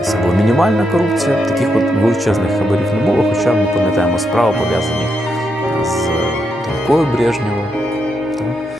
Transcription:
<<
  \new Staff \with { instrumentName = "Violin" } { \time 6/8 \key aes \major \tempo 4. = 55 des''8 c''8 bes'8 ees''8 des''8 bes'8 | c''4. ees''4. | c'''4 bes''4 c'''8 des'''16 bes''16 | c'''16 aes''16 bes''8 aes''8 g''8 r8 ees''8 | }
  \new Staff \with { instrumentName = "Cello" } { \time 6/8 \key aes \major fes'4. des'4. | ees'2. | g'2. | aes'4. ees'4. | }
  \new Staff \with { instrumentName = "Grand piano" } { \time 6/8 \key aes \major aes,4. <des' fes' aes'>4. | aes,4. <ees' aes'>4. | bes,4. <des' ees' g'>4. | c,4. <c' ees' aes'>4. | }
  \new Staff \with { instrumentName = "Viola" } { \time 6/8 \key aes \major fes'2. | ees'4. ees'8 c'8 des'8 | ees'4. f'4. | ees'4. ees'4. | }
>>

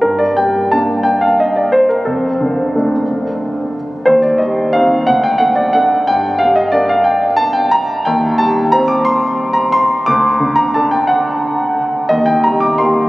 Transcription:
<<
  \new Staff \with { instrumentName = "Grand piano" } { \time 3/4 \key g \minor \tempo 4 = 179 bes'8 d''8 g''4 a''4 | g''8 f''8 ees''8 d''8 c''8 bes'8 | a'2.~ | a'2~ a'8 r8 |
c''8 d''8 ees''4 f''4 | fis''8 g''8 fis''8 d''8 fis''4 | g''4 f''8 ees''8 d''8 f''8 | g''4 a''8 g''8 bes''4 |
g''4 a''4 bes''8 d'''8 | c'''4. bes''8 c'''4 | d'''4. bes''8 a''8 g''8 | fis''2~ fis''8 r8 |
ees''8 g''8 bes''8 d'''8 c'''4 | }
  \new Staff \with { instrumentName = "Grand piano" } { \time 3/4 \key g \minor g,4 g4 <bes d'>4~ | <bes d'>2. | f,4 d4 <a d'>4~ | <a d'>2. |
ees,4 g4 <c' ees'>4 | d,4 a4 <d' a'>4 | g,4 g4 <d' bes'>4~ | <d' bes'>2. |
ees,4 g4 <c' c''>4~ | <c' c''>2. | d,4 d4 <d' a'>4~ | <d' a'>2. |
ees,4 g4 <bes g'>4 | }
>>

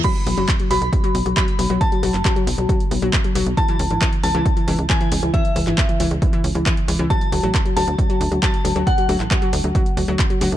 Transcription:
<<
  \new Staff \with { instrumentName = "Synth bell" } { \time 4/4 \key a \major \tempo 4 = 136 b''4. b''4. b''4 | a''1 | a''4. a''4. gis''4 | e''1 |
a''4. a''4. a''4 | fis''1 | }
  \new Staff \with { instrumentName = "Synth pluck" } { \clef bass \time 4/4 \key a \major fis16 r16 fis16 fis16 r16 fis16 fis16 r16 fis16 fis16 r16 fis16 fis16 r16 fis16 fis16 | r16 fis16 fis16 r16 fis16 fis16 r16 fis16 fis16 r16 fis16 fis16 r16 fis16 fis16 r16 | e16 e16 r16 e16 e16 r16 e16 e16 r16 e16 e16 r16 e16 e16 r16 e16 | e16 r16 e16 e16 r16 e16 e16 r16 e16 e16 r16 e16 e16 r16 e16 e16 |
fis16 r16 fis16 fis16 r16 fis16 fis16 r16 fis16 fis16 r16 fis16 fis16 r16 fis16 fis16 | r16 fis16 fis16 r16 fis16 fis16 r16 fis16 fis16 r16 fis16 fis16 r16 fis16 fis16 r16 | }
  \new Staff \with { instrumentName = "Analog synth bass" } { \clef bass \time 4/4 \key a \major r8 b,,16 fis,,16 r8 b,,16 b,,16 r8 b,,16 b,,16 r8 b,,16 b,,16 | r8 b,,16 fis,,16 r8 b,,16 b,,16 r8 b,,16 b,,16 r8 b,,16 b,,16 | r8 cis,16 gis,,16 r8 cis,16 cis,16 r8 cis,16 cis,16 r8 cis,16 cis,16 | r8 cis,16 gis,,16 r8 cis,16 cis,16 r8 cis,16 cis,16 r8 cis,16 cis,16 |
r8 d,16 a,,16 r8 d,16 d,16 r8 d,16 d,16 r8 d,16 d,16 | r8 d,16 a,,16 r8 d,16 d,16 r8 d,16 d,16 r8 d,16 d,16 | }
  \new DrumStaff \with { instrumentName = "Drums" } \drummode { \time 4/4 <cymc hh bd>16 hh16 hho16 hh16 <hc hh bd>16 hh16 hho16 hh16 <hh bd>16 hh16 hho16 hh16 <hc hh bd>16 hh16 hho8 | <hh bd>16 hh16 hho16 <hc hh>16 <hc hh bd>16 hh16 hho16 hh16 <hh bd>16 hh16 hho16 hh16 <hc hh bd>16 hh16 hho16 hh16 | <hh bd>16 hh16 hho16 hh16 <hc hh bd>16 hh16 hho16 hh16 <hh bd>16 hh16 hho16 hh16 <hc hh bd>16 hh16 hho8 | <hh bd>16 hh16 hho16 <hc hh>16 <hc hh bd>16 hh16 hho16 hh16 <hh bd>16 hh16 hho16 hh16 <hc hh bd>16 hh16 hho8 |
<hh bd>16 hh16 hho16 hh16 <hc hh bd>16 hh16 hho16 hh16 <hh bd>16 hh16 hho16 hh16 <hc hh bd>16 hh16 hho16 hh16 | <hh bd>16 hh16 hho16 <hc hh>16 <hc hh bd>16 hh16 hho16 hh16 <hh bd>16 hh16 hho16 hh16 <hc hh bd>16 hh16 hho8 | }
>>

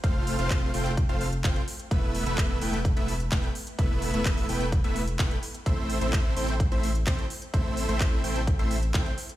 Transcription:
<<
  \new Staff \with { instrumentName = "Supersaw synth" } { \time 4/4 \key a \minor \tempo 4 = 128 <a c' f' c'' f''>8. <a c' f' c'' f''>8. <a c' f' c'' g''>16 r8 <a c' f' c'' f''>16 r8 <a c' f' c'' g''>16 r8. | <a b e' b' e''>8. <a b e' b' e''>8. <a b e' b' g''>16 r8 <a b e' b' e''>16 r8 <a b e' b' g''>16 r8. | <a b e' b' e''>8. <a b e' b' e''>8. <a b e' b' g''>16 r8 <a b e' b' e''>16 r8 <a b e' b' g''>16 r8. | <a c' e' c'' e''>8. <a c' e' c'' e''>8. <a c' e' c'' g''>16 r8 <a c' e' c'' e''>16 r8 <a c' e' c'' g''>16 r8. |
<a c' e' c'' e''>8. <a c' e' c'' e''>8. <a c' e' c'' g''>16 r8 <a c' e' c'' e''>16 r8 <a c' e' c'' g''>16 r8. | }
  \new Staff \with { instrumentName = "Sub bass" } { \clef bass \time 4/4 \key a \minor f,,8. f,,8. f,,8. f,,8. f,,16 r8. | e,,8. e,,8. e,,8. e,,8. e,,16 r8. | e,,8. e,,8. e,,8. e,,8. e,,16 r8. | a,,8. a,,8. a,,8. a,,8. a,,16 r8. |
a,,8. a,,8. a,,8. a,,8. a,,16 r8. | }
  \new DrumStaff \with { instrumentName = "Drums" } \drummode { \time 4/4 <hh bd>8 hho16 hh16 <hc hh bd>8 hho16 hh16 <hh bd>16 hh16 hho16 hh16 <hc hh bd>16 hh16 hho16 hh16 | <hh bd>8 hho16 hh16 <hc hh bd>8 hho16 hh16 <hh bd>16 hh16 hho16 hh16 <hc hh bd>16 hh16 hho16 hh16 | <hh bd>8 hho16 hh16 <hc hh bd>16 hho16 hho16 hh16 <hh bd>16 hh16 hho16 hh16 <hc hh bd>16 hh16 hho16 hh16 | <hh bd>8 hho16 hh16 <hc hh bd>8 hho16 hh16 <hh bd>16 hh16 hho16 hh16 <hc hh bd>16 hh16 hho16 hh16 |
<hh bd>8 hho16 hh16 <hc hh bd>8 hho16 hh16 <hh bd>16 hh16 hho16 hh16 <hc hh bd>16 hh16 hho16 hh16 | }
>>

